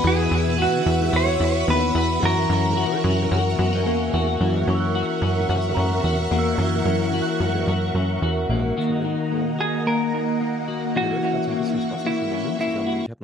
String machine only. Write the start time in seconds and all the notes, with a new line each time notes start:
Already playing: B4
0.03 E5 F#5 E6
2.22 A#4 C#6
4.40 A#4 E5 F#5 C#6
8.77 A#3 D#5 F#5 A#5
10.96 E5 C#6